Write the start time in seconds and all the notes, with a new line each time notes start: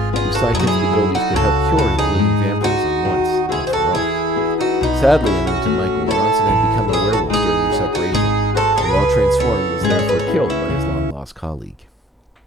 Already playing: G#1 G#3 G#4
0.13 B3 C#4 F4 G#4
0.33 F#4 A4
0.53 F#2 F#3 E4 G#4
0.59 D#4 F#4
0.67 E4 G#4
0.92 E4 F#4 A4
1.14 D#4 F#4
1.33 C#2 C#3 F#4 A4
1.76 E4 F#4 A4
1.98 D#4 G#4
2.18 G#2 G#3
2.61 D#4 F#4 G#4 C5
3.05 D#2 D#3
3.49 E4 F#4 G#4 C5
3.66 G#4 C5
3.71 F#4 A4
3.91 E2 E3 E4 G#4
4.36 B3 F#4 G#4
4.58 D#4 F#4
4.81 B1 B2 B3 D#4
5.23 C#4 E4 F#4 G#4
5.45 C#4 F#4
5.65 A1 A3
6.06 E4 A4 C#5
6.11 A4
6.47 A1 E3
6.88 E4 G#4 A4 C#5
6.93 G#4
7.10 F#4 A4
7.29 G#1 G#3 D#4
7.33 G#4
7.70 F#4 G#4 C#5
7.91 D#4 F#4
8.12 G#1 G#3 D#4 G#4
8.54 F#4 G#4 A4 C5
8.75 G#4 B4
8.94 C#2 C#3
9.38 B3 C#4 E4 A4 C#5
9.81 G#1 G#3 G#4
9.89 B4 D#5
9.98 A4 C#5
10.06 G#4 B4
10.15 A4
10.19 C#5
10.27 B3 C#4 E4
10.46 C#4 E4
10.68 C#2 C#3